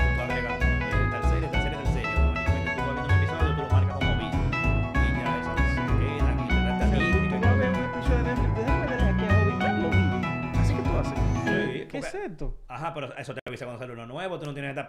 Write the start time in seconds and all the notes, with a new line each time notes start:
Already playing: B2
0.00 B1 E3 G#3 B3 E4 B4 C#5 E5 G#5
0.17 B3 E4 B4 E5 G#5
0.29 E1 E2 B4 E5 F#5
0.49 E1 B4 E5 F#5
0.60 B1 E3 G#3 B3 E4 B4 C#5 E5 F#5
0.80 B4 E5 G#5, muted upright bass stroke
0.91 G#1 B2 G#4 B4 E5 B5
1.11 B4 E5 G#5, muted upright bass stroke
1.22 B1 E3 G#3 B3 E4 B4 E5 G#5
1.42 B3 E4 B4 E5 G#5
1.53 A1 A2 C#5 E5 F#5 A5
1.73 C#5 E5 B5, muted upright bass stroke
1.85 A1 E3 A3 C#4 E4 C#5 E5 A5
2.04 C#4 E4 C#5 E5 A5, muted upright bass stroke
2.16 C#2 E2 C#5 E5 A5
2.35 C#5 E5 A5, muted upright bass stroke
2.46 E2 E3 A3 C#4 E4 C#5 E5 A5
2.66 C#4 E4 C#5 E5 A5, muted upright bass stroke
2.77 B1 B2 B4 D#5 F#5 B5
2.96 B1 D#5 F#5 C#6
3.08 F#2 D#3 A3 B3 F#4 C#5 D#5 F#5 A5
3.28 B3 F#4 B4 D#5 F#5 B5, muted upright bass stroke
3.39 D#2 G#2 A4 D#5 F#5 C#6
3.58 D#5 F#5 A5
3.70 F#2 D#5 F#5 B5
3.75 G#4
3.90 D#5 F#5 C#6, muted upright bass stroke
4.01 E1 E2 B2 E5 F#5 G#5 B5
4.21 E5 G#5 C#6, muted upright bass stroke
4.32 E1 E2 C#3 E3 G#3 B3 E4 E5 G#5 B5
4.52 E2 B2 B3 E4 E5 G#5 B5, muted upright bass stroke
4.63 G#1 E2 B2 E5 G#5 B5
4.83 E5 G#5 C#6, muted upright bass stroke
4.94 B1 E2 C#3 E3 G#3 B3 E4 C#5 E5 G#5 C#6
5.14 E2 B2 B3 E4 E5 G#5 B5, muted upright bass stroke
5.26 E1 E2 B2 B4 E5 G#5 B5
5.46 E1 E5 G#5 C#6
5.56 B1 E2 C#3 E3 G#3 B3 E4 C#5 E5 G#5 B5
5.76 E2 B2 B3 E4 B4 E5 G#5 B5, muted upright bass stroke
5.88 G#1 E2 G#2 B2 G#4 E5 G#5 C#6
6.08 E5 G#5 B5, muted upright bass stroke
6.19 B1 E2 A2 C#3 E5 G#5 C#6
6.38 E2 B2 E5 G#5 C#6, muted upright bass stroke
6.50 B1 B2 F#3 D#5 F#5 B5
6.69 D#5 F#5 A5, muted upright bass stroke
6.80 B1 B2 D#3 G#3 A3 B3 F#4 D#5 F#5 B5
7.00 B2 F#3 B3 F#4 D#5 F#5 C#6, muted upright bass stroke
7.11 D#2 G#2 B2 F#3 D#5 F#5 B5
7.31 D#5 F#5 A5, muted upright bass stroke
7.43 F#2 B2 G#3 C#5 D#5 F#5 B5
7.61 B2 F#3 D#5 F#5 B5, muted upright bass stroke
7.73 E1 E2 B2 B4 E5 G#5 B5
7.93 E1 E5 G#5 B5
8.04 B1 E2 C#3 E3 G#3 B3 E4 E5 G#5 C#6
8.24 E2 B2 B3 E4 E5 G#5 B5, muted upright bass stroke
8.36 G#1 E2 G#2 B2 E5 G#5 B5
8.56 E5 G#5 B5, muted upright bass stroke
8.67 A#1 E2 A2 C#3 B4 E5 G#5 B5
8.87 E2 B2 C#5 E5 G#5 B5, muted upright bass stroke
8.98 B1 B2 F#3 D#5 F#5 B5
9.18 B2 F#3 D#5 F#5 A5, muted upright bass stroke
9.29 F#2 B2 D#3 F#3 A3 B3 F#4 D#5 F#5 G#5
9.49 B2 F#3 B3 F#4 D#5 F#5 B5
9.61 F#2 G#2 B2 G#3 D#5 F#5 C#6
9.80 B2 G#3 D#5 F#5 B5
9.91 F#2 B2 D#3 F#3 A3 B3 F#4 D#5 F#5 B5
10.11 B2 F#3 B3 F#4 D#5 F#5 C#6, muted upright bass stroke
10.23 E1 E2 B2 E5 G#5 B5
10.42 E1 E2 B2 E5 G#5 B5
10.54 G#1 E2 B2 E3 G#3 B3 E4 E5 G#5 C#6
10.73 E2 B2 B3 E4 E5 G#5 C#6
10.85 E1 E2 B2 C#3 E5 G#5 B5
11.04 E2 C#3 E5 G#5 C#6, muted upright bass stroke
11.15 G#1 E2 B2 E3 G#3 B3 E4 E5 F#5 G#5 B5
11.35 E2 B2 B3 E4 E5 G#5 C#6
11.46 E1 E2 B2 E3 G#3 B3 E4 G#4 E5 G#5 B5